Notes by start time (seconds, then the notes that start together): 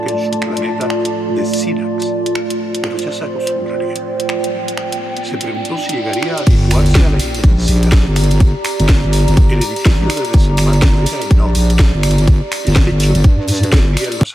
Already playing: A3 F4 D5 A5
0.08 closed hi-hat
0.33 closed hi-hat
0.42 finger snap
0.57 closed hi-hat
0.81 closed hi-hat
0.90 finger snap
1.05 closed hi-hat
1.54 closed hi-hat
2.02 closed hi-hat
2.26 closed hi-hat
2.35 finger snap
2.50 closed hi-hat
2.60 C5, riser
2.75 closed hi-hat
2.82 G5, finger snap
2.99 closed hi-hat
3.47 closed hi-hat
3.96 closed hi-hat
4.20 closed hi-hat
4.29 finger snap
4.44 closed hi-hat
4.68 closed hi-hat
4.77 finger snap
4.92 closed hi-hat
5.17 closed hi-hat
5.41 closed hi-hat
5.65 closed hi-hat
5.89 closed hi-hat
6.13 closed hi-hat
6.23 finger snap
6.38 closed hi-hat
6.46 G1 G4, kick, closed hi-hat, crash, tambourine, sub drop
6.58 D5
6.70 finger snap, open hi-hat, tambourine
6.86 closed hi-hat, tambourine
6.95 G1, kick, snare, closed hi-hat
7.03 A#5
7.19 open hi-hat, tambourine
7.34 closed hi-hat, tambourine
7.44 A#1, kick, closed hi-hat
7.68 A#1, open hi-hat, tambourine
7.83 closed hi-hat, tambourine
7.92 kick, snare, closed hi-hat, tambourine
8.07 G1
8.16 finger snap, open hi-hat, tambourine
8.24 closed hi-hat
8.30 closed hi-hat, tambourine
8.40 kick, closed hi-hat, tambourine
8.64 finger snap, open hi-hat, tambourine
8.79 G1, closed hi-hat, tambourine
8.89 kick, snare, closed hi-hat
9.04 G1
9.13 open hi-hat, tambourine
9.28 G1, closed hi-hat, tambourine
9.37 G1, kick, closed hi-hat, tambourine
9.61 open hi-hat, tambourine
9.76 closed hi-hat, tambourine
9.85 A1, kick, snare, closed hi-hat
10.10 finger snap, open hi-hat, tambourine
10.17 closed hi-hat
10.25 closed hi-hat, tambourine
10.33 G1, kick, closed hi-hat, tambourine
10.57 finger snap, open hi-hat, tambourine
10.73 closed hi-hat, tambourine
10.82 G1, kick, snare, closed hi-hat
11.06 open hi-hat, tambourine
11.22 closed hi-hat, tambourine
11.30 A#1, kick, closed hi-hat, tambourine
11.55 A#1, open hi-hat, tambourine
11.70 closed hi-hat, tambourine
11.79 kick, snare, closed hi-hat
11.94 G1
12.03 finger snap, open hi-hat, tambourine
12.11 closed hi-hat
12.18 closed hi-hat, tambourine
12.27 kick, closed hi-hat, tambourine
12.52 finger snap, open hi-hat, tambourine
12.67 G1, closed hi-hat, tambourine
12.76 kick, snare, closed hi-hat
12.91 G1
13.00 open hi-hat, tambourine
13.15 G1, closed hi-hat, tambourine
13.24 G2, kick, closed hi-hat, tambourine
13.48 open hi-hat, tambourine
13.63 closed hi-hat, tambourine
13.72 G1, kick, snare, closed hi-hat, tambourine
13.97 finger snap, open hi-hat, tambourine
14.04 closed hi-hat
14.12 closed hi-hat, tambourine